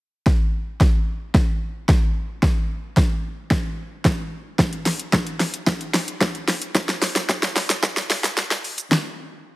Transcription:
0.27 kick, snare
0.81 kick, snare
1.35 kick, snare
1.89 kick, snare
2.43 kick, snare
2.97 kick, snare
3.51 kick, snare
4.05 kick, snare
4.59 kick, snare
4.73 closed hi-hat
4.86 snare, open hi-hat
4.99 closed hi-hat
5.13 kick, snare
5.27 closed hi-hat
5.40 snare, open hi-hat
5.54 closed hi-hat
5.67 kick, snare
5.81 closed hi-hat
5.94 snare, open hi-hat
6.08 closed hi-hat
6.21 kick, snare
6.35 closed hi-hat
6.48 snare, open hi-hat
6.62 closed hi-hat
6.75 kick, snare, shaker
6.89 snare, closed hi-hat, shaker
7.02 snare, open hi-hat, shaker
7.16 snare, closed hi-hat, shaker
7.29 kick, snare, shaker
7.43 snare, closed hi-hat, shaker
7.56 snare, open hi-hat, shaker
7.70 snare, closed hi-hat, shaker
7.83 kick, snare, shaker
7.97 snare, closed hi-hat, shaker
8.10 snare, open hi-hat, shaker
8.24 snare, closed hi-hat, shaker
8.37 snare, shaker
8.51 snare, closed hi-hat, shaker
8.64 open hi-hat, shaker
8.78 closed hi-hat, shaker
8.92 snare

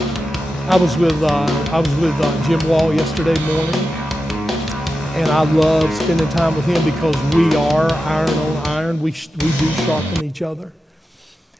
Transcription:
Already playing: C#2
0.06 snare
0.16 C#2, kick
0.34 C#2, kick, open hi-hat
0.54 C#2
0.71 C#2, snare, open hi-hat
0.92 C#2
1.09 C#2, kick, open hi-hat
1.29 G#2, kick
1.47 C#2, snare, open hi-hat
1.66 C#2, kick
1.85 C#2, kick, open hi-hat
2.03 C#2
2.22 C#2, snare, open hi-hat
2.41 C#2
2.60 C#2, kick, open hi-hat
2.79 G#2, kick
2.97 C#2, snare, open hi-hat
3.17 C#2, kick
3.35 C#2, kick, crash
3.54 C#2
3.72 C#2, snare, open hi-hat
3.92 C#2
4.11 C#2, kick, open hi-hat
4.30 G#2, kick
4.48 C#2, snare, open hi-hat
4.59 snare
4.68 C#2, kick
4.87 C#2, kick, open hi-hat
5.05 C#2
5.23 C#2, snare, open hi-hat
5.43 C#2
5.62 C#2, kick, open hi-hat
5.81 G#2, kick
5.98 C#2, snare, open hi-hat
6.19 C#2, kick
6.37 C#2, kick, open hi-hat
6.55 C#2
6.73 C#2, snare, open hi-hat
6.93 C#2
7.13 C#2, kick, open hi-hat
7.32 G#2, kick
7.51 C#2, snare, open hi-hat
7.61 snare
7.70 C#2, kick
7.89 C#2, kick, open hi-hat
8.07 C#2
8.27 C#2, snare, open hi-hat
8.45 C#2
8.65 kick, crash
9.40 B1, kick, crash
9.59 B1, kick, crash
9.76 B1, snare, crash
9.97 F#2, crash
10.15 B1, kick, crash

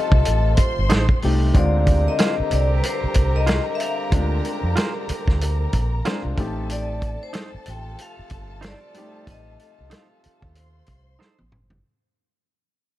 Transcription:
Already playing: C3 F3 A3 C4 D#4 F4 G4 A4 D#5 A5
0.12 C2, kick
0.25 A1, closed hi-hat
0.57 C5 C6, muted fingered electric bass stroke, kick, closed hi-hat
0.79 G1
0.89 A1 D#4 A4 C5, snare, closed hi-hat
1.09 kick
1.22 C2 A3 C4 D#4 G4, open hi-hat
1.54 D2 D3 G3 G#3 C4 F4 G4 A#4 A#5, kick, closed hi-hat
1.58 D5
1.87 kick, closed hi-hat
2.08 D#5
2.19 F4 G#4 C5, snare, closed hi-hat
2.40 muted fingered electric bass stroke
2.51 C2 D5, closed hi-hat
2.78 B4
2.84 C5, closed hi-hat
3.04 muted fingered electric bass stroke
3.14 C2, kick, closed hi-hat
3.36 D#5
3.46 F4 G#4 C5, snare, closed hi-hat
3.75 E5
3.80 F5, closed hi-hat
4.11 D2 G#3 C4 D4 F4, kick, closed hi-hat
4.45 closed hi-hat
4.63 F2
4.76 F4 G#4 C5, snare, closed hi-hat
5.09 muted fingered electric bass stroke, closed hi-hat
5.28 D2, kick, snare
5.41 closed hi-hat
5.73 A#1, kick, closed hi-hat
6.05 G#3 C4 D4 F4 G#4 C5, snare, closed hi-hat
6.25 C2
6.36 A1 A3 C4 D#4 G4 A4 A5, kick, closed hi-hat
6.70 D5, closed hi-hat
7.02 kick, closed hi-hat
7.23 C5
7.33 D#4 A4 C5, snare, closed hi-hat
7.54 muted fingered electric bass stroke
7.66 A1 C3 F3 A3 F4 G5, closed hi-hat
7.99 F5, closed hi-hat
8.19 muted fingered electric bass stroke
8.30 G1, kick, closed hi-hat
8.61 D#4 A4 C5, snare, closed hi-hat
8.66 D5
8.94 G3 C4 D#4 G4, closed hi-hat
9.00 A3
9.27 A1 D#5, kick, closed hi-hat
9.60 closed hi-hat
9.80 C2
9.90 D#4 A4 C5 F5, snare, closed hi-hat
10.24 muted fingered electric bass stroke, closed hi-hat
10.42 D#2, kick
10.55 C5 C6, closed hi-hat
10.86 C2, kick, closed hi-hat
11.19 D#4 A4 C5, snare
11.39 A1, high tom
11.52 G1, mid tom
11.70 floor tom

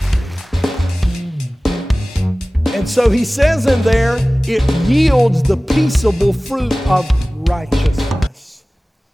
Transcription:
Already playing: F#1
0.13 F2, kick, closed hi-hat
0.38 closed hi-hat
0.53 F2, snare
0.63 snare, closed hi-hat
0.78 F2, snare
0.89 open hi-hat
1.03 F3, kick
1.14 closed hi-hat
1.40 A#2, closed hi-hat
1.65 F3, snare, closed hi-hat
1.90 G#2, kick, open hi-hat
2.15 F#2, closed hi-hat
2.41 muted upright bass stroke, closed hi-hat
2.55 D#2
2.65 snare, closed hi-hat
2.81 G#2
2.91 open hi-hat
3.06 G#2, kick
3.17 closed hi-hat
3.42 G#2, kick, closed hi-hat
3.67 F#2, snare, closed hi-hat
3.82 snare
3.92 C2, kick, open hi-hat
4.18 C2, closed hi-hat
4.43 closed hi-hat
4.58 C2, snare
4.68 snare, closed hi-hat
4.83 C2, snare
4.94 open hi-hat
5.08 C3, kick, snare
5.19 closed hi-hat
5.45 E2, closed hi-hat
5.70 C3, snare, closed hi-hat
5.95 C#2, kick, open hi-hat
6.20 B1, closed hi-hat
6.46 muted upright bass stroke, closed hi-hat
6.60 G#1
6.70 snare, closed hi-hat
6.85 C#3, snare
6.96 open hi-hat
7.10 A#1, kick
7.21 A1, closed hi-hat
7.46 A1, kick, closed hi-hat
7.72 G1, snare, closed hi-hat
7.86 kick
7.97 A1, snare
8.11 floor tom
8.22 D2, kick, crash

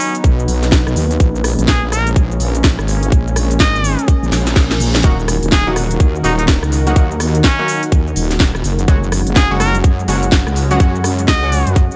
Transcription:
Already playing: F#3 B3 C#4 D#4 B4 F#5
0.00 open hi-hat, shaker
0.15 closed hi-hat, shaker
0.24 B1, kick, closed hi-hat, shaker
0.40 shaker
0.48 B1, open hi-hat, shaker
0.63 snare, closed hi-hat, shaker
0.72 kick, snare, closed hi-hat, shaker
0.87 B1, cross-stick, shaker
0.96 D#2, open hi-hat, shaker
1.11 closed hi-hat, shaker
1.20 A#1 G#3 A#3 C#4, kick, closed hi-hat, shaker
1.36 shaker
1.44 cross-stick, open hi-hat, shaker
1.59 A#1, closed hi-hat, shaker
1.68 G#4, kick, snare, closed hi-hat, shaker
1.83 A#1 A#4
1.92 A#4, cross-stick, open hi-hat, shaker
2.02 G#5
2.07 closed hi-hat, shaker
2.16 A#1, kick, closed hi-hat, shaker
2.31 shaker
2.40 A#1, open hi-hat, shaker
2.55 closed hi-hat, shaker
2.64 kick, snare, closed hi-hat, shaker
2.79 G#1, cross-stick, shaker
2.88 open hi-hat, shaker
3.03 closed hi-hat, shaker
3.12 A#1, kick, closed hi-hat, shaker
3.27 shaker
3.36 cross-stick, open hi-hat, shaker
3.51 closed hi-hat, shaker
3.60 G#1 D#5, kick, snare, closed hi-hat, shaker
3.75 shaker
3.84 open hi-hat, shaker
3.99 closed hi-hat, shaker
4.08 kick, closed hi-hat, reverse cymbal, shaker
4.23 A#1, shaker
4.32 A#1, snare, open hi-hat, shaker
4.47 snare, closed hi-hat, shaker
4.56 kick, snare, closed hi-hat, shaker
4.71 snare, shaker
4.80 A#1, open hi-hat, shaker
4.95 snare, closed hi-hat, shaker
5.04 D#1 D#3 F#3 A#3 D#4 F#4 A#4, kick, closed hi-hat, shaker
5.20 shaker
5.28 cross-stick, open hi-hat, shaker
5.43 D#1, closed hi-hat, shaker
5.52 G#4, kick, snare, closed hi-hat, shaker
5.67 D#1 F#3 A#3 D#4 F#4
5.76 cross-stick, open hi-hat, shaker
5.91 closed hi-hat, shaker
6.00 D#2, kick, closed hi-hat, shaker
6.15 F#5, shaker
6.24 D#1 F#3 A#3 D#4 F#4, open hi-hat, shaker
6.39 D#4, closed hi-hat, shaker
6.48 kick, snare, closed hi-hat, shaker
6.63 C#2, cross-stick, shaker
6.72 open hi-hat, shaker
6.87 F#3 A#3 D#4 F#4, closed hi-hat, shaker
6.96 D#2 F#3 A#3 D#4 F#4, kick, closed hi-hat, shaker
7.11 shaker
7.20 cross-stick, open hi-hat, shaker
7.35 closed hi-hat, shaker
7.44 C#4, kick, snare, closed hi-hat, shaker
7.59 F#3 A#3 D#4 F#4
7.68 open hi-hat, shaker
7.83 closed hi-hat, shaker
7.92 D#2, kick, closed hi-hat, shaker
8.07 shaker
8.16 D#1, open hi-hat, shaker
8.31 snare, closed hi-hat, shaker
8.40 kick, snare, closed hi-hat, shaker
8.55 D#1, cross-stick, shaker
8.64 F#1, open hi-hat, shaker
8.79 closed hi-hat, shaker
8.88 F#1 F#3 G#3 C#4 F#4, kick, closed hi-hat, shaker
9.03 shaker
9.12 cross-stick, open hi-hat, shaker
9.27 F#1, closed hi-hat, shaker
9.36 G#4, kick, snare, closed hi-hat, shaker
9.51 F#1 F#3 G#3 C#4 F#4 G#4
9.60 A#4, cross-stick, open hi-hat, shaker
9.75 closed hi-hat, shaker
9.84 F#2, kick, closed hi-hat, shaker
9.99 shaker
10.08 F#1 F#3 G#3 C#4 F#4, open hi-hat, shaker
10.23 closed hi-hat, shaker
10.32 kick, snare, closed hi-hat, shaker
10.47 C#2, cross-stick, shaker
10.56 open hi-hat, shaker
10.71 F#3 G#3 C#4 F#4, closed hi-hat, shaker
10.80 F#2 F#3 G#3 C#4 F#4, kick, closed hi-hat, shaker
10.95 shaker
11.04 cross-stick, open hi-hat, shaker
11.19 closed hi-hat, shaker
11.28 C#2 D#5, kick, snare, closed hi-hat, shaker
11.43 F#3 G#3 C#4 F#4
11.52 open hi-hat, shaker
11.67 F#2, closed hi-hat, shaker
11.76 kick, closed hi-hat, shaker
11.91 shaker

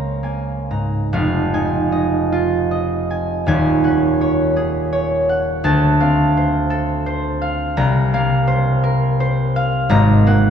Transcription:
Already playing: C#2 A#3 C4 C#5 F5 A#5
0.23 A#3 G#5
0.71 G#2 A#5
1.13 F1 F2 F5
1.54 D#4 G#5
1.92 D#5
2.32 F4
2.71 D#5
3.11 G#5
3.46 D#1 D#2 G#5
3.84 C#4 F#5
4.21 C#5
4.56 G#4
4.93 C#5
5.29 F#5
5.64 D2 A5
6.00 C4 F5
6.37 C5
6.70 A4
7.06 C5
7.42 F5
7.77 C2 A#5
8.13 A#3 F5
8.47 C5
8.84 A#4
9.20 C5
9.56 F5
9.89 G#1 G#2 A#5
10.27 A#3 F#5

